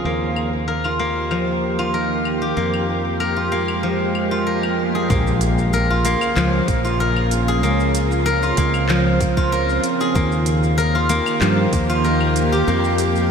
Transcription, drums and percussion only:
0.36 claves medium
0.84 claves medium
1.31 claves medium
1.79 claves medium
2.25 claves medium
2.74 claves medium
3.20 claves medium
3.68 claves medium
4.15 claves medium
4.63 claves medium
5.10 kick loud
5.10 shaker soft
5.27 shaker soft
5.41 closed hi-hat medium
5.41 shaker medium
5.58 shaker soft
5.73 shaker soft
6.05 closed hi-hat medium
6.05 shaker medium
6.21 claves medium
6.21 shaker soft
6.37 clap medium
6.37 shaker soft
6.68 kick loud
6.68 closed hi-hat medium
6.68 shaker medium
6.85 shaker soft
7.00 shaker soft
7.16 claves medium
7.31 closed hi-hat medium
7.31 shaker medium
7.48 shaker soft
7.63 shaker soft
7.80 shaker soft
7.95 closed hi-hat medium
7.95 shaker medium
8.11 shaker soft
8.26 shaker soft
8.43 shaker soft
8.57 kick medium
8.57 closed hi-hat medium
8.57 shaker medium
8.74 claves medium
8.74 shaker soft
8.89 clap medium
8.89 shaker soft
9.21 kick loud
9.21 closed hi-hat medium
9.21 shaker medium
9.37 kick medium
9.37 shaker soft
9.53 shaker soft
9.69 shaker soft
9.84 closed hi-hat medium
9.84 shaker medium
10.00 shaker soft
10.15 kick loud
10.15 shaker soft
10.32 shaker soft
10.46 closed hi-hat medium
10.46 shaker medium
10.63 shaker soft
10.78 shaker soft
11.09 closed hi-hat medium
11.09 shaker medium
11.26 claves medium
11.26 shaker soft
11.41 clap medium
11.41 shaker soft
11.73 kick loud
11.73 closed hi-hat medium
11.73 shaker medium
11.90 shaker soft
12.04 shaker soft
12.21 claves medium
12.36 closed hi-hat medium
12.36 shaker medium
12.53 shaker soft
12.68 shaker soft
12.84 shaker soft
12.98 closed hi-hat medium
12.98 shaker medium
13.16 shaker soft

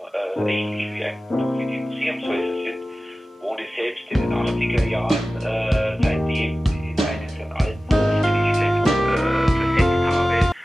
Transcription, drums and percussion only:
4.15 kick medium
4.15 closed hi-hat medium
4.47 closed hi-hat soft
4.78 kick medium
4.78 closed hi-hat medium
5.09 snare medium
5.09 closed hi-hat medium
5.40 closed hi-hat soft
5.72 kick medium
5.72 closed hi-hat soft
6.03 kick medium
6.03 closed hi-hat medium
6.35 closed hi-hat soft
6.66 kick medium
6.66 closed hi-hat medium
6.97 snare medium
6.97 closed hi-hat medium
7.28 closed hi-hat soft
7.60 kick medium
7.60 closed hi-hat soft
7.91 kick medium
7.91 crash medium
8.23 closed hi-hat soft
8.54 closed hi-hat medium
8.85 snare medium
8.85 closed hi-hat medium
9.16 closed hi-hat soft
9.48 kick medium
9.48 closed hi-hat medium
9.79 kick medium
9.79 closed hi-hat medium
10.10 snare soft
10.10 closed hi-hat soft
10.41 kick medium
10.41 closed hi-hat medium

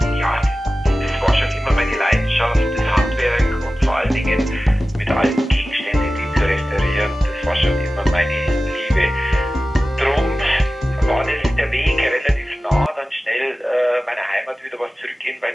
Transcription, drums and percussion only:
0.00 kick medium
0.00 closed hi-hat medium
0.00 cabasa medium
0.23 closed hi-hat medium
0.43 kick loud
0.43 closed hi-hat medium
0.43 cabasa medium
0.65 closed hi-hat medium
0.85 kick medium
0.85 closed hi-hat medium
0.85 cabasa medium
1.08 closed hi-hat soft
1.08 cabasa medium
1.28 kick loud
1.28 cross-stick loud
1.28 closed hi-hat medium
1.50 cabasa medium
1.70 kick medium
1.70 open hi-hat medium
1.93 cross-stick medium
1.93 cabasa medium
2.12 kick loud
2.12 closed hi-hat medium
2.12 cabasa medium
2.55 kick loud
2.55 closed hi-hat medium
2.55 cabasa medium
2.77 closed hi-hat soft
2.77 cabasa medium
2.97 kick loud
2.97 cross-stick loud
2.97 closed hi-hat medium
3.19 closed hi-hat medium
3.19 cabasa soft
3.39 kick medium
3.39 closed hi-hat medium
3.39 cabasa medium
3.61 closed hi-hat medium
3.82 kick loud
3.82 snare medium
3.82 cabasa medium
4.10 snare medium
4.24 cabasa medium
4.39 snare medium
4.46 cabasa medium
4.66 kick loud
4.66 mid tom medium
4.81 mid tom medium
4.89 cabasa medium
4.95 mid tom medium
5.09 floor tom medium
5.24 snare loud
5.31 cabasa medium
5.38 snare medium
5.51 kick loud
5.51 closed hi-hat medium
5.94 kick loud
5.94 closed hi-hat medium
6.16 closed hi-hat soft
6.36 kick loud
6.36 cross-stick loud
6.36 closed hi-hat medium
6.58 closed hi-hat medium
6.78 kick medium
6.78 closed hi-hat medium
7.00 closed hi-hat soft
7.21 kick medium
7.21 closed hi-hat medium
7.43 closed hi-hat medium
7.63 kick medium
7.63 closed hi-hat medium
7.86 closed hi-hat medium
8.06 kick loud
8.06 cross-stick loud
8.06 closed hi-hat medium
8.48 kick medium
8.48 open hi-hat medium
8.90 kick loud
8.90 closed hi-hat medium
9.33 kick medium
9.33 closed hi-hat medium
9.55 closed hi-hat medium
9.75 kick loud
9.75 cross-stick loud
9.75 closed hi-hat medium
9.98 closed hi-hat medium
10.17 kick medium
10.17 closed hi-hat medium
10.39 closed hi-hat soft
10.60 kick loud
10.60 closed hi-hat medium
10.81 closed hi-hat medium
11.02 kick medium
11.02 closed hi-hat medium
11.24 closed hi-hat soft
11.44 kick loud
11.44 cross-stick loud
11.44 closed hi-hat medium
11.87 kick medium
11.87 open hi-hat medium
12.29 kick loud
12.29 closed hi-hat medium
12.71 kick medium
12.71 closed hi-hat medium

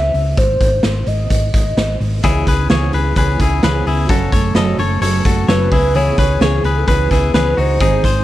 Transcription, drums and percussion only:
0.14 open hi-hat medium
0.37 kick loud
0.37 closed hi-hat medium
0.61 kick medium
0.61 closed hi-hat medium
0.83 snare medium
0.83 closed hi-hat medium
1.07 closed hi-hat medium
1.30 kick medium
1.30 closed hi-hat medium
1.54 kick medium
1.54 closed hi-hat medium
1.77 snare medium
1.77 closed hi-hat medium
2.01 open hi-hat medium
2.23 kick loud
2.23 closed hi-hat medium
2.47 kick medium
2.47 closed hi-hat medium
2.70 snare loud
2.70 closed hi-hat medium
2.93 closed hi-hat medium
3.16 kick medium
3.16 closed hi-hat medium
3.40 kick medium
3.40 closed hi-hat medium
3.63 snare medium
3.63 closed hi-hat medium
3.87 open hi-hat medium
4.09 kick loud
4.09 closed hi-hat medium
4.32 kick medium
4.32 closed hi-hat medium
4.55 snare medium
4.55 closed hi-hat medium
4.79 closed hi-hat medium
5.02 closed hi-hat medium
5.25 kick medium
5.25 closed hi-hat medium
5.49 snare loud
5.49 closed hi-hat medium
5.72 kick loud
5.72 open hi-hat medium
5.95 closed hi-hat medium
6.18 kick medium
6.18 closed hi-hat medium
6.41 snare medium
6.41 closed hi-hat medium
6.64 closed hi-hat medium
6.88 kick medium
6.88 closed hi-hat medium
7.11 kick medium
7.11 closed hi-hat medium
7.34 snare medium
7.34 closed hi-hat medium
7.58 open hi-hat medium
7.80 kick loud
7.80 closed hi-hat medium
8.04 kick medium
8.04 closed hi-hat medium

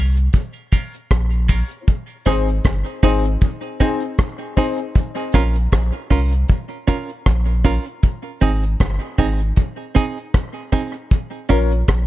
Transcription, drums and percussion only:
0.17 closed hi-hat medium
0.17 cabasa medium
0.33 kick loud
0.33 closed hi-hat medium
0.33 cabasa medium
0.56 cabasa soft
0.73 kick medium
0.73 closed hi-hat medium
0.73 cabasa medium
0.94 closed hi-hat soft
0.94 cabasa medium
1.11 kick loud
1.11 cross-stick loud
1.11 closed hi-hat medium
1.11 cabasa medium
1.33 cabasa soft
1.49 kick medium
1.49 open hi-hat medium
1.49 cabasa medium
1.71 closed hi-hat soft
1.71 cabasa medium
1.88 kick loud
1.88 closed hi-hat medium
1.88 cabasa medium
2.10 cabasa soft
2.25 kick medium
2.25 cross-stick medium
2.25 closed hi-hat medium
2.25 cabasa medium
2.48 closed hi-hat soft
2.48 cabasa medium
2.64 kick loud
2.64 cross-stick loud
2.64 closed hi-hat medium
2.64 cabasa medium
2.86 cabasa medium
3.03 kick medium
3.03 open hi-hat medium
3.03 cabasa soft
3.24 closed hi-hat medium
3.24 cabasa medium
3.41 kick loud
3.41 closed hi-hat medium
3.41 cabasa medium
3.62 cabasa soft
3.79 kick medium
3.79 closed hi-hat medium
3.79 cabasa medium
4.00 closed hi-hat medium
4.00 cabasa medium
4.18 kick loud
4.18 cross-stick loud
4.18 closed hi-hat medium
4.18 cabasa medium
4.39 cabasa medium
4.56 kick medium
4.56 open hi-hat medium
4.56 cabasa medium
4.78 closed hi-hat soft
4.78 cabasa medium
4.95 kick loud
4.95 closed hi-hat medium
4.95 cabasa medium
5.32 kick medium
5.32 cross-stick medium
5.32 closed hi-hat medium
5.56 closed hi-hat medium
5.72 kick loud
5.72 cross-stick loud
5.72 closed hi-hat medium
6.11 kick loud
6.11 open hi-hat medium
6.33 closed hi-hat medium
6.48 kick loud
6.48 closed hi-hat medium
6.88 kick medium
6.88 closed hi-hat medium
7.10 closed hi-hat soft
7.26 kick loud
7.26 cross-stick loud
7.26 closed hi-hat medium
7.64 kick medium
7.64 open hi-hat medium
7.86 closed hi-hat soft
8.03 kick loud
8.03 closed hi-hat loud
8.40 kick medium
8.40 open hi-hat medium
8.64 closed hi-hat medium
8.80 kick loud
8.80 cross-stick loud
8.80 closed hi-hat medium
9.19 kick medium
9.19 open hi-hat medium
9.40 closed hi-hat medium
9.56 kick loud
9.56 closed hi-hat medium
9.96 kick medium
9.96 closed hi-hat medium
10.18 closed hi-hat soft
10.34 kick loud
10.34 cross-stick loud
10.34 closed hi-hat medium
10.72 kick medium
10.72 open hi-hat medium
10.94 closed hi-hat soft
11.11 kick loud
11.11 closed hi-hat medium
11.11 cabasa medium
11.33 cabasa soft
11.49 kick medium
11.49 closed hi-hat medium
11.49 cabasa medium
11.71 closed hi-hat medium
11.71 cabasa medium
11.88 kick loud
11.88 cross-stick loud
11.88 closed hi-hat medium
11.88 cabasa medium

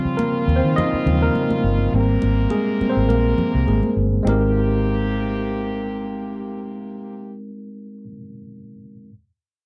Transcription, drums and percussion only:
0.19 high conga medium
0.49 muted conga soft
0.78 muted conga soft
0.78 low conga medium
1.07 low conga medium
1.35 high conga medium
1.51 high conga medium
2.22 muted conga medium
2.50 high conga medium
2.81 muted conga soft
3.10 muted conga soft
3.38 low conga medium
3.68 high conga medium
3.83 high conga medium
4.27 muted conga medium

